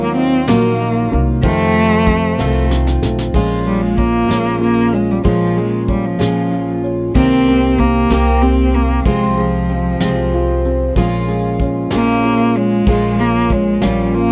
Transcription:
Already playing: D#2 D#3 F#3 A#3 D#4 F4
0.02 A#3
0.16 C4 D#4, closed hi-hat
0.48 A#1 D#3 F#3 A#3 D#4 F4, snare, closed hi-hat
0.80 D#4, closed hi-hat
1.11 C2 A#3, closed hi-hat
1.42 F2 C3 D#3 A3 C4 F4, kick, closed hi-hat
1.74 A3, closed hi-hat
2.06 C4, kick, closed hi-hat
2.38 C2 F2 D#3 A3 C4 F4, snare
2.70 C4, snare
2.87 snare
3.02 B1 A3, snare
3.19 snare
3.34 A#1 A#2 F3 G#3 C#4 F4, kick, crash
3.67 G3 G#3, closed hi-hat
3.81 G#3
3.97 A#3 C#4, kick, closed hi-hat
4.29 A#1 A#2 F3 G#3 C#4 F4, snare, closed hi-hat
4.61 A#3 F4, closed hi-hat
4.93 G#3 C#4, closed hi-hat
5.11 G3
5.24 A#1 A#2 F3 G#3 C#4 F4, kick, closed hi-hat
5.57 G#3, closed hi-hat
5.88 G3 C#4, kick, closed hi-hat
6.04 F3
6.19 A#1 A#2 F3 G#3 C#4 F4, snare, closed hi-hat
6.51 F4, closed hi-hat
6.84 C#4, closed hi-hat
7.15 C2 C3 D#3 A#3 C4 G4, kick, closed hi-hat
7.47 A#3, closed hi-hat
7.78 A#3 C4, kick, closed hi-hat
8.10 C2 C3 D#3 A#3 C4 G4, snare, closed hi-hat
8.42 C4 G4, closed hi-hat
8.74 A#3 C4, closed hi-hat
9.05 C2 C3 F3 G#3 C4 F4, kick, closed hi-hat
9.36 F3 G#3, closed hi-hat
9.69 C4, closed hi-hat
10.00 C2 C3 F3 G#3 C4 F4, snare, closed hi-hat
10.32 F4, closed hi-hat
10.64 C4, closed hi-hat
10.96 A#1 A#2 F3 G#3 C#4 F4, kick, closed hi-hat
11.27 G#3, closed hi-hat
11.59 C#4, kick, closed hi-hat
11.91 A#1 A#2 F3 G#3 A#3 C#4 F4, snare, closed hi-hat
12.23 F4, closed hi-hat
12.55 G#3 C#4, closed hi-hat
12.86 A#1 A#2 F3 G#3 C#4 F4, kick, closed hi-hat
13.19 G#3 A#3, closed hi-hat
13.50 G#3 C#4, kick, closed hi-hat
13.82 A#1 A#2 F3 G3 C#4 F4, snare, closed hi-hat
14.14 A#3 F4, closed hi-hat

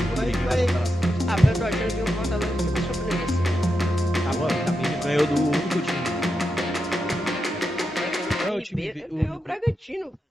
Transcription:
0.00 F1 G#3 F4 C5, riser
0.16 C4, closed hi-hat, shaker
0.33 F3 C4 F4, snare, closed hi-hat
0.51 F2 F3, closed hi-hat, shaker
0.68 F3, snare, closed hi-hat
0.86 closed hi-hat, shaker
1.03 F3, snare, closed hi-hat
1.20 C4, closed hi-hat, shaker
1.29 shaker
1.38 G#1 F3, snare, closed hi-hat
1.55 F3, closed hi-hat, shaker
1.72 F3 C4 F4, snare, closed hi-hat
1.90 closed hi-hat, shaker
2.07 F3, snare, closed hi-hat
2.24 C2 C4, closed hi-hat, shaker
2.42 F3, snare, closed hi-hat
2.59 F3, closed hi-hat, shaker
2.68 shaker
2.76 F1 F3, snare, closed hi-hat
2.94 closed hi-hat, shaker
3.11 F3 C4 F4, snare, closed hi-hat
3.28 F2 C4, closed hi-hat, shaker
3.46 F3, snare, closed hi-hat
3.63 F3, closed hi-hat, shaker
3.80 F3, snare, closed hi-hat
3.98 closed hi-hat, shaker
4.07 shaker
4.15 F2 F3, snare, closed hi-hat
4.32 D#1 C4, closed hi-hat, shaker
4.50 F3 C4 F4, snare, closed hi-hat
4.67 F1 F3, closed hi-hat, shaker
4.84 F3, snare, closed hi-hat
5.02 closed hi-hat, shaker
5.19 F3, snare, closed hi-hat
5.37 C4, closed hi-hat, shaker
5.45 shaker
5.54 F1 F3 A#4, snare, closed hi-hat
5.71 F3, snare, closed hi-hat, shaker
5.88 F3 C4 F4, snare, closed hi-hat
6.06 F2, snare, closed hi-hat, shaker
6.23 F3, snare, closed hi-hat
6.41 F3, snare, closed hi-hat, shaker
6.58 F3 C4 F4, snare, closed hi-hat
6.75 snare, closed hi-hat, shaker
6.84 shaker
6.93 G#1 F3, snare, closed hi-hat
7.10 F3, snare, closed hi-hat, shaker
7.27 F3 C4 F4, snare, closed hi-hat
7.45 snare, closed hi-hat, shaker
7.62 F3, snare, closed hi-hat
7.79 C2 F3, snare, closed hi-hat, shaker
7.96 F3 C4 F4, snare, closed hi-hat
8.14 snare, closed hi-hat, shaker
8.23 shaker
8.31 F1 F3 C4 F4, snare, closed hi-hat
8.40 snare

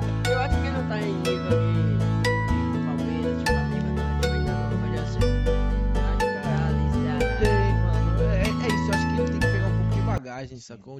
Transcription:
Already playing: A1 A2 E3
0.02 E3 A3 C#4 E4 A4
0.25 E3 E4 B4 F#5
0.29 A3 C#4
0.51 E2 A2 E3 A3 C#4 E4
0.74 E3 E4 A4
0.79 A3 C#4
1.01 E3 A3 C#4 E4
1.25 A3 C#4 E4 B4 E5
1.50 A1 A2 E3 A3 C#4 E4 B4
1.73 E3 A3 C#4 E4
2.00 E3 A3 C#4 E4 A4
2.24 E3 A3 C#4 E4 B4 B5
2.48 E2 A2 E3 A3 C#4 E4
2.73 E3 A3 C#4 E4 A4
2.98 E3 A3 C#4 E4
3.23 A3 C#4 E4 B4
3.46 D2 D3 A3 D4 F#4 B4 A5
3.71 F#3 A3 D4 F#4
3.96 D3 A3 D4 F#4 A4
4.22 F#3 A3 D4 F#4 B4 F#5
4.46 A1 D3 A3 D4 F#4
4.71 F#3 A3 D4 F#4 A4
4.96 D3 A3 D4 F#4
5.19 G1 G2 D4 A4 B4 D5
5.24 B3
5.46 G3 B3 D4 A4 B4
5.70 A3 B3 D4 A4
5.95 G3 B3 D4 A4
6.20 B3 D4 A4 B4 A5
6.43 D2 G3 B3 D4 A4
6.69 A3 B3 D4 A4
6.92 G1 G3 B3 D4 A4
7.18 A1 G2 B3 D4 A4 B4 G5
7.43 A1 A2 E3 A3 C#4 A4 B4 A5
7.69 E3 A3 C#4 A4
7.93 E3 A3 C#4 A4
8.17 E3 A3 C#4 A4 B4
8.41 E2 A2 E3 A3 C#4 E4 C#6
8.45 A4
8.67 E3 A3 C#4 A4 B5
8.93 E3 A3 C#4 A4 A5
9.17 A3 C#4 E4 A4 B4
9.41 A1 A2 E3 A3 C#4 A4 B4 A5
9.67 E3 A3 C#4 A4
9.91 E3 A3 C#4 A4

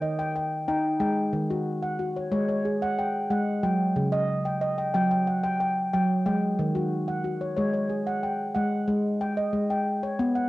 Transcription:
Already playing: D#3 G5
0.02 D#5
0.19 G5
0.36 G5
0.68 D#4 G5
1.00 G#3 G5
1.33 D#3
1.50 F#4
1.83 F#5
1.99 F#4
2.16 C#5
2.32 G#3 C#5
2.49 C#5
2.65 G#4
2.82 F#5
2.99 G5
3.30 G#3 F#5
3.63 F#3 G5
3.96 C#3
4.12 D#5
4.45 G5
4.61 D#5
4.78 G5
4.94 F#3 G5
5.11 G5
5.27 F#5
5.43 G5
5.60 G5
5.93 F#3 G5
6.26 G#3 G5
6.59 D#3
6.75 F#4
7.08 F#5
7.24 F#4
7.41 C#5
7.57 G#3 C#5
7.74 C#5
7.89 G#4
8.07 F#5
8.23 G5
8.55 G#3 F#5
8.88 G#3
9.21 G5
9.37 D#5
9.53 G#3
9.70 G5
10.03 C#5
10.19 B3
10.35 F#5

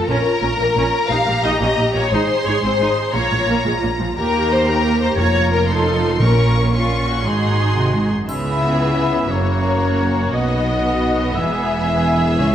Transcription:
Already playing: F4
0.07 A#1 A#2 C#4 A#4 A#5
0.41 A#1 A#2 C#4
0.58 A#1 A#2 A#3
0.75 A#1 A#2 C#4
1.09 A#1 A#2 D#4 G4 F5
1.25 A#1 A#2 A#3
1.42 A#1 A#2 D#4 D#5
1.60 A#1 A#2 C#4 D#5
1.77 A#1 A#2 D#4
1.94 A#1 A#2 A#3 C#5
2.10 G#1 G#2 D#4 G#4 C5 C6
2.45 G#1 G#2 D#4 C#5
2.61 G#1 G#2 C4 C5
2.78 G#1 G#2 D#4
3.13 A#1 A#2 A#3 F4 C#5 A#5
3.31 A#1 A#2 F3
3.46 A#1 A#2 A#3
3.64 A#1 A#2 G#3
3.81 A#1 A#2 A#3
3.99 A#1 A#2 F3
4.16 D#2 A#3 G4 A#4 A#5
4.51 C5
4.67 A#3 G4 A#4 A#5
5.02 C5
5.17 F1 F2 A#3 F4 C#5 A#5
5.52 A#4
5.69 D#4 F4 A4 C6
6.20 A#1 A#2 C#4 F4 A#4 C#6
6.73 C#4 F4 C#6
7.08 F#4
7.24 G#1 G#2 D#4 F#4 G#4 C6
7.76 C3
7.94 G#2
8.10 F#2
8.27 C#2 C#3 B3 E4 G#4 E5 B5, triangle
9.31 F#1 F#2 A#3 C#4 F#4 C#5 A#5
10.34 B1 B2 F#3 B3 D#4 D#5 F#5
11.36 E1 E2 G#3 E4 G#4 E5 G#5
12.39 C#2 C#3 C#4

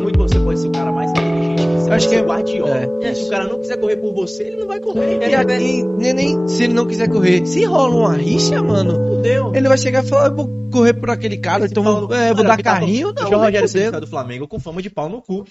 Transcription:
Already playing: F3 D#4 G4 A4
0.14 kick
0.30 E3 B3 D4, kick, closed hi-hat
0.34 A4
0.74 G#5, closed hi-hat
1.00 F#5
1.14 E3 D4 F#4 E5, cross-stick, closed hi-hat
1.18 G#4
1.56 E3 D4 F#4 D5, closed hi-hat
1.61 B4
1.99 A3 G#4 B4
2.03 C#5
4.95 A3 G#4 B4
4.99 C#5
5.37 F#3 E4 G#4 A4
5.41 B4
6.22 F3 D#4 G4
6.26 A4
7.06 E3 B3 D4
7.10 A4
7.90 E3 D4 F#4
7.95 G#4
8.32 E3 D4 F#4
8.37 G#4
8.68 A2
8.74 G#3
8.80 C#4
8.86 B4

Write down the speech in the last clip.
muito você pode ser o cara mais inteligente, que você Acho pode que ser é- o guardiola. é, Se o cara não quiser correr por você, ele não vai correr. E, Ele a- e nem, nem se ele não quiser correr, se rola uma rixa, mano, Fudeu. ele vai chegar e falar, eu vou correr por aquele cara, Esse então pau vou, é, vou dar que tá carrinho, O não. João nem Rogério saiu do Flamengo com fama de pau no cu.